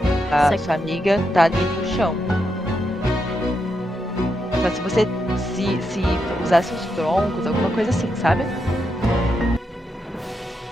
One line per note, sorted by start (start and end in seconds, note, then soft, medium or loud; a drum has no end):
0.00 0.12 F#1 medium
0.00 0.39 C#4 soft
0.00 0.39 F#4 soft
0.00 3.05 C#5 medium
0.00 taiko medium
0.04 0.12 F#2 medium
0.04 6.04 F#3 medium
0.04 3.04 A3 medium
0.04 6.04 F#4 medium
0.04 0.39 F#4 medium
0.04 0.39 C#5 medium
0.42 0.50 F#1 soft
0.42 0.50 F#2 soft
0.42 0.50 C#4 soft
0.42 0.50 F#4 soft
0.42 0.50 C#5 soft
0.42 0.50 A5 soft
1.16 1.24 F#1 soft
1.16 1.25 F#2 soft
1.16 1.25 C#4 soft
1.16 1.25 F#4 soft
1.16 1.26 C#5 soft
1.16 1.25 A5 soft
1.54 1.62 F#1 medium
1.54 1.62 F#2 medium
1.54 1.89 C#4 medium
1.54 1.89 F#4 medium
1.54 1.89 C#5 medium
1.91 1.99 F#1 soft
1.91 2.00 F#2 soft
1.91 1.99 C#4 soft
1.91 1.99 F#4 soft
1.91 2.00 C#5 soft
1.91 2.00 A5 soft
2.29 2.37 F#1 soft
2.29 2.37 F#2 soft
2.29 2.37 C#4 medium
2.29 2.37 F#4 medium
2.29 2.38 A4 soft
2.29 2.37 F#5 soft
2.29 4.50 F#6 soft
2.66 2.74 F#1 soft
2.66 2.75 F#2 soft
2.66 2.74 C#4 medium
2.66 2.74 F#4 soft
2.66 2.75 C#5 soft
2.66 2.75 A5 soft
3.04 3.12 B1 medium
3.04 3.12 B2 medium
3.04 6.04 B3 medium
3.04 3.39 D#4 medium
3.04 3.39 F#4 medium
3.04 9.04 D#5 medium
3.04 3.39 D#5 medium
3.04 taiko medium
3.40 3.50 B1 soft
3.40 3.50 B2 soft
3.40 3.49 D#4 soft
3.40 3.48 F#4 soft
3.40 3.50 B4 soft
3.40 3.50 B5 soft
4.16 4.24 B1 soft
4.16 4.25 B2 soft
4.16 4.24 D#4 soft
4.16 4.24 F#4 soft
4.16 4.24 B4 soft
4.16 4.25 B5 soft
4.53 4.62 B1 medium
4.53 4.62 B2 medium
4.53 4.88 D#4 medium
4.53 4.89 D#4 medium
4.53 4.88 F#4 medium
4.53 4.89 D#5 medium
4.91 4.99 B1 soft
4.91 5.00 B2 soft
4.91 4.99 D#4 soft
4.91 4.99 F#4 soft
4.91 5.00 B4 soft
4.91 5.00 B5 medium
5.28 5.36 B1 soft
5.28 5.37 B2 soft
5.28 5.37 D#4 soft
5.28 5.37 F#4 soft
5.28 5.37 F#5 soft
5.65 5.73 B1 soft
5.65 5.75 B2 soft
5.65 5.74 D#4 medium
5.65 5.74 F#4 soft
5.65 5.76 B4 soft
5.65 5.75 B5 soft
6.03 6.11 D#2 medium
6.03 6.12 D#2 medium
6.03 7.54 G3 medium
6.03 7.54 A#3 medium
6.03 6.39 D#4 medium
6.03 6.38 G4 medium
6.03 7.54 A#4 medium
6.03 6.39 A#4 medium
6.03 8.25 F5 soft
6.03 8.25 F6 soft
6.03 taiko medium
6.03 swell medium
6.41 6.49 D#2 soft
6.41 6.49 D#4 soft
6.41 6.49 G4 soft
6.41 6.50 A#4 soft
6.41 6.50 G5 soft
7.16 7.24 D#2 soft
7.16 7.25 D#2 soft
7.16 7.25 D#4 soft
7.16 7.25 G4 soft
7.16 7.25 A#4 soft
7.16 7.25 G5 soft
7.16 9.00 D#6 soft
7.53 7.62 F1 soft
7.53 7.62 F2 soft
7.53 9.04 F3 medium
7.53 7.89 C4 soft
7.53 9.04 C4 medium
7.53 7.89 D#4 soft
7.53 7.89 F4 soft
7.53 9.04 A4 medium
7.53 7.89 A4 soft
7.91 7.99 F1 soft
7.91 7.99 F2 soft
7.91 8.00 C4 soft
7.91 7.99 F4 soft
7.91 8.00 A4 soft
7.91 8.01 D#5 soft
7.91 taiko low-mid medium
8.29 8.37 F1 soft
8.29 8.37 F2 soft
8.29 8.37 C4 soft
8.29 8.37 F4 soft
8.29 8.38 F4 soft
8.29 8.38 C5 soft
8.29 9.00 A5 soft
8.29 9.00 A6 soft
8.29 taiko low-mid medium
8.66 8.74 F1 soft
8.66 8.75 F2 soft
8.66 8.75 C4 soft
8.66 8.74 F4 soft
8.66 8.76 A4 soft
8.66 8.75 D#5 soft
8.66 taiko low medium
9.03 9.57 A#1 medium
9.03 9.26 A#2 loud
9.03 9.57 A#2 medium
9.03 9.57 F3 medium
9.03 9.57 A#3 medium
9.03 9.57 C#4 medium
9.03 9.39 C#4 medium
9.03 9.57 F4 medium
9.03 9.39 F4 medium
9.03 9.39 A#4 medium
9.03 9.57 A#4 medium
9.03 9.57 C#5 medium
9.03 taiko medium
9.03 impact medium
9.41 9.57 A#3 soft
9.41 9.57 A#3 medium
9.41 9.57 C#4 soft
9.41 9.57 C#5 soft
9.41 9.57 A#6 soft